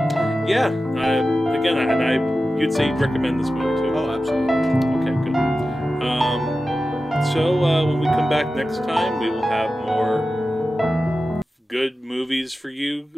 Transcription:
Already playing: G#2 E3 B3 E4 B4 C5 D5 E5 F5
0.00 D3
0.16 A2 E5
0.42 A3
0.63 E3
0.85 C4
1.03 A4 G5
1.27 E4
1.46 A4 F5
1.70 C4
1.86 E5 F5
1.93 E3
2.13 A3
2.36 E3
2.55 A3
2.75 C2 D5
3.00 C3
3.22 E3
3.43 C4
3.60 A4 C5
3.87 E4
4.09 A4
4.28 C4 D5
4.49 E3 E5
4.73 C3
4.94 E3
5.15 C3
5.34 D2 F5
5.59 B2
5.80 D3
6.02 B3
6.21 B4 A5
6.46 D4
6.67 B4 G5
6.92 B3
7.11 D3 F5
7.37 B2
7.61 D3
7.84 B2
8.05 D#2 F#5
8.31 D#3
8.54 A3
8.77 B3
8.96 B4 A5
9.23 A4
9.43 B4 G#5
9.68 B3
9.88 A3 F#5
10.13 D#3
10.37 A3
10.59 D#3
10.79 E2 E5
11.06 B2
11.30 G#3

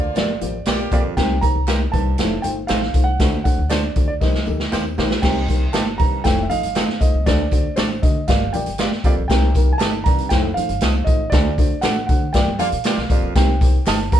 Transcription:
Already playing: D2 D3 A#3 F4 D5
0.15 G1 A#3 F4 G4 D5, snare, closed hi-hat, tambourine, low conga
0.41 A1 A#3 F4 G4 C5, closed hi-hat, tambourine, muted conga, low conga
0.65 A#1 D3 A#3 F4 G4 D5, snare, clap, closed hi-hat, tambourine, high conga
0.79 high conga
0.91 A#1 F2 A#3 F4 G4 D5, kick, closed hi-hat, tambourine
1.16 C2 C3 A#3 D#4 G4 C5 G5, kick, snare, closed hi-hat, muted conga
1.41 A#3 D#4 G4 C5 A#5, kick, closed hi-hat, tambourine, muted conga
1.55 C2
1.67 A#3 D#4 G4 A#4 C5, snare, clap, closed hi-hat, tambourine, high conga
1.92 C2 G2 A#3 D#4 G4 C5 A5, kick, closed hi-hat
2.18 A2 A3 D#4 F4 C5, snare, closed hi-hat, tambourine, low conga
2.42 G1 A3 D#4 F4 C5 G5, closed hi-hat, tambourine, muted conga
2.67 A1 A3 C4 D#4 F4 A4 C5 F5, snare, clap, closed hi-hat, tambourine, high conga
2.82 snare, high conga
2.94 C2 A3 D#4 F4 C5, kick, closed hi-hat, tambourine
3.04 F#5
3.20 D2 A3 D4 F#4 C5, kick, snare, closed hi-hat, muted conga
3.44 A3 D4 F#4 C5 F#5, kick, closed hi-hat, tambourine, muted conga
3.58 D2
3.70 A3 D4 F#4 C5 D5, snare, clap, closed hi-hat, tambourine, high conga
3.96 D2 A3 D4 F#4 C5, kick, closed hi-hat, tambourine
4.08 D5
4.21 C2 A#3 D#4 G4 C5 D#5, kick, snare, tambourine, low conga
4.35 snare
4.46 D2 A#3 D#4 G4 A4, tambourine, muted conga, low conga
4.60 snare
4.72 D#2 A#3 D#4 G4 C5, snare, clap, tambourine, high conga
4.84 high conga
4.98 A#1 D#2 A#3 D#4 G4 C5, snare, tambourine
5.11 snare
5.22 C2 C3 A#3 D#4 G4 C5 G5, kick, snare, crash, tambourine, muted conga
5.48 A#3 D#4 G4 C5, kick, closed hi-hat, tambourine, muted conga
5.73 G1 A#3 D#4 G4 C5 A5, snare, clap, closed hi-hat, tambourine, high conga
5.98 G2 C3 A#3 D#4 G4 C5 A#5, kick, closed hi-hat
6.24 F1 A2 A3 D#4 F4 C5 G5, kick, snare, closed hi-hat, tambourine, low conga
6.42 E5
6.50 A1 A3 D#4 F4 D#5 F5, closed hi-hat, tambourine, muted conga, low conga
6.63 G1, closed hi-hat
6.75 A3 C4 D#4 F4 A4 C5, snare, clap, closed hi-hat, tambourine, high conga
6.88 snare, high conga
7.00 C2 A3 D#4 F4 C5 D#5, kick, closed hi-hat, tambourine
7.14 C2
7.26 D2 A3 D4 F#4 C5 D5, kick, snare, closed hi-hat, muted conga
7.51 A3 D4 F#4 C5, kick, closed hi-hat, tambourine
7.76 A1 A3 C4 D4 F#4 A4 C5 D5, snare, clap, closed hi-hat, tambourine, high conga
8.02 D3 A3 D4 F#4 C5 D#5, kick, closed hi-hat, tambourine
8.28 G1 A#3 F4 G4 D5 F5, kick, snare, closed hi-hat, tambourine, low conga
8.53 A#1 A#3 F4 G4 D5 G5, closed hi-hat, tambourine, muted conga, low conga
8.66 G1, closed hi-hat
8.78 A#3 F4 G4 D5, snare, clap, closed hi-hat, tambourine, high conga
8.92 snare, high conga
9.04 C2 F2 A#3 F4 G4 D5, kick, closed hi-hat, tambourine
9.17 A#1
9.28 C2 C3 A#3 D#4 G4 C5 G5, kick, snare, closed hi-hat, tambourine, muted conga
9.55 A#3 D#4 G4 A#4, kick, closed hi-hat, tambourine, muted conga
9.73 G#5
9.78 G1 A#3 C4 D#4 G4 A4 A#4 D#5 A5, snare, clap, closed hi-hat, tambourine
9.82 high conga
10.04 G2 C3 A#3 D#4 G4 D5 A#5, kick, closed hi-hat
10.18 closed hi-hat
10.29 F1 A2 A3 D#4 F4 C5 G5, kick, snare, closed hi-hat, tambourine, low conga
10.54 A1 A3 D#4 F4 C5 F5, closed hi-hat, tambourine, muted conga, low conga
10.69 G1, closed hi-hat
10.81 C2 A3 C4 D#4 F4 A4 C5 D#5, snare, clap, closed hi-hat, tambourine, high conga
10.95 high conga
11.04 A1 A3 D#4 F4 C5 D#5, kick, closed hi-hat, tambourine
11.30 D2 A3 D4 F#4 C5 D5, kick, snare, closed hi-hat, tambourine, muted conga
11.58 A3 D4 F#4 C5, kick, closed hi-hat, tambourine, muted conga
11.81 A1 A3 C4 D4 F#4 A4 D5 F#5, snare, clap, closed hi-hat, tambourine, high conga
12.07 D3 A3 D4 F#4 C5 F#5, kick, closed hi-hat, tambourine
12.33 G1 A#3 F4 G4 D5 G5, kick, snare, closed hi-hat, tambourine, low conga
12.47 G2
12.59 F2 D3 A#3 F4 G4 D5 F5, closed hi-hat, tambourine, muted conga, low conga
12.72 A#2, closed hi-hat
12.84 D3 A#3 F4 G4 D5, snare, clap, closed hi-hat, tambourine, high conga
12.97 A#1, snare, high conga
13.10 A1 F2 A#3 F4 G4 D5, kick, closed hi-hat, tambourine
13.23 A#1
13.35 C2 C3 A#3 D#4 G4 C5 G5, kick, snare, closed hi-hat, tambourine, muted conga
13.61 A#3 D#4 G4 C5, kick, closed hi-hat, tambourine, muted conga
13.86 G1 A#3 D#4 G4 A#4 C5 D#5 A5, snare, clap, closed hi-hat, tambourine, high conga
14.12 G2 C3 A#3 D#4 G4 C5 A#5, kick, closed hi-hat

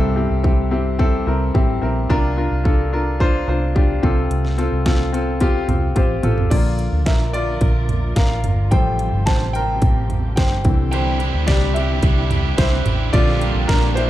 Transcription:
Already playing: C2 G2 C4 E4 G4 A4 A#4
0.16 C4 E4 G4
0.30 C2
0.43 C4 E4 G4, kick
0.71 C4 E4 G4
0.99 C4 E4 A4, kick
1.27 C2 C4 E4 A#4
1.54 A1 C4 E4 G4, kick
1.82 A#1 C4 E4 A#4
2.10 C2 C3 D4 F4 A#4, kick
2.37 D4 F4 A#4
2.51 C2
2.64 D4 F4 A4, kick
2.92 D4 F4 A#4
3.20 D4 F4 C5, kick
3.48 C2 D4 F4 C5
3.75 D4 F4 G4, kick
4.03 C2 C3 C4 F4 A4, kick
4.31 C2, closed hi-hat
4.45 snare
4.58 C4 F4 A4, closed hi-hat
4.72 C2
4.85 C4 F4 A4, kick, snare, closed hi-hat
5.13 C4 F4 A4, closed hi-hat
5.40 C4 F4 G4, kick, closed hi-hat
5.68 C2 C4 F4 G4, closed hi-hat, floor tom
5.95 A1 C4 F4 G4 C5, kick, closed hi-hat, high tom
6.23 A1 C4 F4 A4, closed hi-hat, mid tom
6.38 floor tom
6.50 A#1 D3 F3 A#3 F4 A#4 D5, kick, closed hi-hat, crash
6.79 closed hi-hat
6.92 D2
7.06 A#1 A#4 E5, kick, snare, closed hi-hat
7.33 F4 D5, closed hi-hat
7.61 A#1, kick, closed hi-hat
7.89 closed hi-hat, floor tom
8.16 A1 A#4 F5, kick, snare, closed hi-hat
8.44 G1, closed hi-hat, floor tom
8.71 A1 C3 F3 G3 A3 C4 G4 C5 G5, kick, closed hi-hat
8.99 closed hi-hat
9.13 G1
9.26 A1 C5 A5, kick, snare, closed hi-hat
9.53 A#4 G5, closed hi-hat
9.82 A1, kick, closed hi-hat
10.10 closed hi-hat, floor tom
10.36 G1 C5 G5, kick, snare, closed hi-hat
10.65 C2 D3 E3 C4 E4, kick, closed hi-hat, floor tom
10.91 C3 G3 D4 E4 G4 C5 G5, closed hi-hat
11.20 D4 E4 G4, closed hi-hat
11.34 D2
11.47 C2 C3 G3 D4 E4 G4 D5, kick, snare, closed hi-hat
11.74 D4 E4 G4 E5, closed hi-hat
12.02 C2 G3 D4 E4 G4, kick, closed hi-hat
12.30 D4 E4 G4, closed hi-hat, floor tom
12.58 C2 C3 G3 D4 E4 G4 C5, kick, snare, closed hi-hat
12.85 A1 D4 E4 G4, closed hi-hat, floor tom
13.13 A#1 A#2 D3 F3 G3 A#3 C4 D4 F4 G4 D5, kick, closed hi-hat
13.28 snare
13.40 F3 A#3 D4 G4, closed hi-hat
13.55 A#1
13.68 A#1 A#2 D3 F3 A#3 D4 G4 A#4, kick, snare, closed hi-hat
13.95 F3 A#3 D4 E4 G4 C5, closed hi-hat

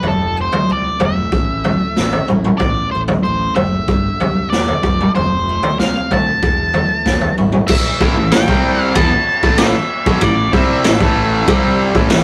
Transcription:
0.03 F1 F3, floor tom
0.07 A4
0.37 A3
0.41 C5
0.52 floor tom
0.69 C2 C4 D5
1.00 F1 A3, floor tom, mid tom
1.05 E5
1.32 A1 A2, kick
1.64 A3, floor tom
1.96 A1 C4, snare
2.12 floor tom
2.28 A1 E4, mid tom
2.44 mid tom
2.58 A1 A2 D5, kick, floor tom
2.91 A1 A3 C5
3.08 floor tom
3.23 A1 C4 C5
3.55 F#1 A3 E5, floor tom, mid tom
3.88 G1 G2, kick
4.20 C2 G3, floor tom
4.50 E1 D5, snare
4.54 B3
4.68 floor tom
4.83 F1 F3, kick, mid tom
5.01 mid tom
5.15 F1 F3 C5, floor tom
5.49 A3
5.63 floor tom
5.79 C2 C4 F5, snare
6.11 D2 A3 A5, kick, floor tom, mid tom
6.42 E1 E3, kick
6.74 A3, floor tom
7.06 E1 B3, kick, snare
7.21 floor tom
7.38 G#1 E4, mid tom
7.52 mid tom
7.67 E5, kick, crash
8.01 A1 A2 E3, kick
8.16 A1 A2 E3
8.32 A1 A2 E3 G5, snare, ride bell
8.47 C2 C3 G3 C4, kick
8.82 F5
8.95 E2 E3 B3 A5, kick, ride bell
9.11 muted distorted electric guitar stroke, muted overdriven electric guitar stroke, muted fingered electric bass stroke
9.43 A1 A2 E3 A3, kick
9.58 E5, snare, ride bell
10.06 B1 B2 F#3, kick
10.21 A1 A2 E3 D5, kick, ride bell
10.53 C2 C3 G3 C4 E5, kick
10.84 A1 A2 E3, snare, ride bell
11.00 A1 A2 E3 A3, kick
11.48 C2 C3 G3 C4, kick, ride bell
11.95 A1 A2 E3, kick
12.10 A1 A2 E3, snare, ride bell

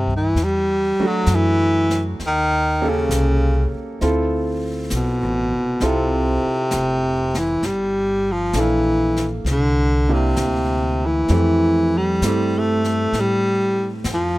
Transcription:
Already playing: G2 C3
0.08 kick
0.16 E3
0.35 E2, brush sweep, snare
0.44 G3
0.99 F#3 A3 D4 F#4, muted upright bass stroke
1.07 F#3
1.26 F#2, snare, hi-hat pedal
1.35 E3
1.90 snare
2.20 D#2, brush sweep, snare
2.27 D#3
2.82 A#3 C#4 G4 A4
2.89 C#3
3.09 C2, snare, hi-hat pedal
3.74 muted upright bass stroke
4.01 D2 C4 E4 F4 A4, brush sweep, snare
4.90 B1, snare, hi-hat pedal
4.95 B2
5.22 A1
5.52 F1
5.80 C2 C4 E4 F4 A4, brush sweep, snare
5.84 C3
6.46 muted upright bass stroke
6.71 F1, snare, hi-hat pedal
7.34 E3, snare
7.63 G1 G3, brush sweep, snare
8.32 F3
8.53 A#1 A#3 D4 A4 F5, snare, hi-hat pedal
8.60 E3
9.16 snare
9.45 C2, brush sweep, snare
9.51 D3
10.09 A#3 D4 E4 G4
10.13 C3
10.36 D2, snare, hi-hat pedal
11.06 E3
11.28 F2 A3 C4 E4 G4, brush sweep, snare
11.97 G3
12.22 G2 A3 C4 E4 G4, snare, hi-hat pedal
12.58 A3
12.84 snare
13.13 A2, brush sweep, snare
13.20 G3
14.04 F2, snare, hi-hat pedal
14.14 F3

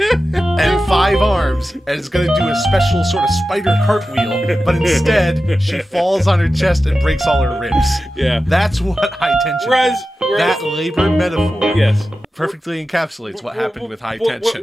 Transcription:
0.11 D#2
0.37 F2 F4
0.62 A#1 G#4
0.87 C2 G4
1.14 C2 C5
1.39 C2
2.14 D#2 C5
2.28 D#5
2.40 A#2 F5
2.65 G1 G5
2.79 F5
2.91 F2
3.16 G#5
3.29 F2
3.66 G#2 F5
3.79 D#5
4.17 A#2 F5
4.31 C5
4.42 G#2
4.68 D#2 A#4
4.81 A#4
4.93 D#2
5.06 C5
5.18 D#2
5.43 G2
6.19 G2
6.45 D#2
6.70 C#2
6.95 C#5
7.21 F5
7.33 C#2
7.71 C#2 G#5
8.21 D#2
8.47 F2
8.71 A#1
8.98 D#5
9.22 F5
9.72 G5
10.22 C5
10.48 A#4
10.65 A#4
10.97 F2 D#4 G#4 C5
11.11 muted clean electric guitar stroke
11.22 muted clean electric guitar stroke
11.36 F2 D#4 G#4 C5
11.48 muted clean electric guitar stroke
11.62 D#4 G#4 C5
11.74 G#2, muted clean electric guitar stroke
11.88 muted clean electric guitar stroke
12.00 muted clean electric guitar stroke
12.13 muted clean electric guitar stroke

